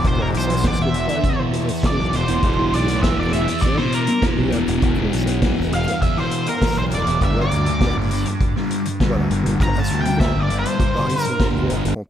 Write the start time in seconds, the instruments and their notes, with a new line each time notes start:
0.04 fingered electric bass E1, distorted electric guitar E2 B2 E3, lead electric guitar C5, kick, closed hi-hat
0.20 distorted electric guitar B2 E3, lead electric guitar A#4
0.34 fingered electric bass B1, lead electric guitar C5, closed hi-hat
0.50 distorted electric guitar B2 E3, closed hi-hat
0.64 distorted electric guitar E2 B2 E3, lead electric guitar D5, kick, snare, closed hi-hat
0.79 fingered electric bass E1, lead electric guitar E5
0.94 distorted electric guitar E2 B2 E3, closed hi-hat
1.09 muted distorted electric guitar stroke, closed hi-hat
1.23 kick, closed hi-hat
1.39 distorted electric guitar B2 E3
1.53 closed hi-hat
1.69 muted distorted electric guitar stroke, closed hi-hat
1.83 distorted electric guitar E2 B2 E3, lead electric guitar D5, kick, snare, closed hi-hat
1.99 fingered electric bass B1
2.13 fingered electric bass E1, distorted electric guitar E2 B2 E3, lead electric guitar C5, closed hi-hat
2.28 fingered electric bass E1, distorted electric guitar B2 E3, closed hi-hat
2.43 fingered electric bass E1, distorted electric guitar E2 B2 E3, kick, closed hi-hat
2.58 distorted electric guitar B2 E3
2.72 fingered electric bass B1, lead electric guitar D5, closed hi-hat
2.87 distorted electric guitar B2 E3, closed hi-hat
3.02 distorted electric guitar E2 B2 E3, lead electric guitar E5, kick, snare, closed hi-hat
3.18 fingered electric bass E1, lead electric guitar D5
3.33 distorted electric guitar E2 B2 E3, lead electric guitar E5, closed hi-hat
3.47 muted distorted electric guitar stroke, closed hi-hat
3.62 lead electric guitar D5, kick, closed hi-hat
3.77 distorted electric guitar B2 E3, lead electric guitar C5, snare
3.92 lead electric guitar A#4, closed hi-hat
4.07 muted distorted electric guitar stroke, closed hi-hat
4.21 distorted electric guitar E2 B2 E3, kick, snare, closed hi-hat
4.39 fingered electric bass B1
4.52 fingered electric bass E1, distorted electric guitar E2 B2 E3, closed hi-hat
4.67 fingered electric bass E1, distorted electric guitar B2 E3, closed hi-hat
4.82 fingered electric bass E1, distorted electric guitar E2 B2 E3, kick, closed hi-hat
4.97 distorted electric guitar B2 E3
5.13 fingered electric bass B1, closed hi-hat
5.27 distorted electric guitar B2 E3, closed hi-hat
5.42 distorted electric guitar E2 B2 E3, kick, snare, closed hi-hat
5.58 fingered electric bass E1
5.72 distorted electric guitar E2 B2 E3, lead electric guitar F5, closed hi-hat
5.87 muted distorted electric guitar stroke, closed hi-hat
6.02 lead electric guitar E5, kick, closed hi-hat
6.17 distorted electric guitar B2 E3, lead electric guitar C5, snare
6.31 closed hi-hat
6.46 lead electric guitar A#4, muted distorted electric guitar stroke, closed hi-hat
6.62 distorted electric guitar E2 B2 E3, kick, snare, closed hi-hat
6.77 fingered electric bass B1, lead electric guitar C5
6.91 fingered electric bass E1, distorted electric guitar E2 B2 E3, lead electric guitar D5, closed hi-hat
7.07 fingered electric bass E1, distorted electric guitar B2 E3, closed hi-hat
7.21 fingered electric bass G1, distorted electric guitar G2 D3 G3, lead electric guitar E5, kick, closed hi-hat
7.38 distorted electric guitar D3 G3, lead electric guitar D5
7.51 fingered electric bass D2, closed hi-hat
7.66 distorted electric guitar D3 G3, closed hi-hat
7.81 distorted electric guitar G2 D3 G3, kick, snare, closed hi-hat
7.96 fingered electric bass G1
8.11 distorted electric guitar G2 D3 G3, closed hi-hat
8.26 muted distorted electric guitar stroke, closed hi-hat
8.41 kick, closed hi-hat
8.56 distorted electric guitar D3 G3, snare
8.71 closed hi-hat
8.85 muted distorted electric guitar stroke, closed hi-hat
9.00 distorted electric guitar G2 D3 G3, kick, snare, closed hi-hat
9.15 fingered electric bass D2
9.30 fingered electric bass G1, distorted electric guitar G2 D3 G3, closed hi-hat
9.45 fingered electric bass G1, distorted electric guitar D3 G3, closed hi-hat
9.60 fingered electric bass G1, distorted electric guitar G2 D3 G3, lead electric guitar A#5, kick, closed hi-hat
9.75 distorted electric guitar D3 G3
9.80 lead electric guitar A5
9.90 fingered electric bass D2, closed hi-hat
10.01 lead electric guitar G5
10.05 distorted electric guitar D3 G3, closed hi-hat
10.20 distorted electric guitar G2 D3 G3, lead electric guitar E5, kick, snare, closed hi-hat
10.36 fingered electric bass G1, lead electric guitar D5
10.49 distorted electric guitar G2 D3 G3, closed hi-hat
10.59 lead electric guitar C5
10.65 muted distorted electric guitar stroke, closed hi-hat
10.80 kick, closed hi-hat
10.94 distorted electric guitar D3 G3, snare
11.09 closed hi-hat
11.21 lead electric guitar A#4, closed hi-hat
11.25 muted distorted electric guitar stroke
11.40 distorted electric guitar G2 D3 G3, kick, snare, closed hi-hat
11.55 fingered electric bass D2
11.70 fingered electric bass G1, distorted electric guitar G2 D3 G3, closed hi-hat
11.85 fingered electric bass G1, distorted electric guitar D3 G3, closed hi-hat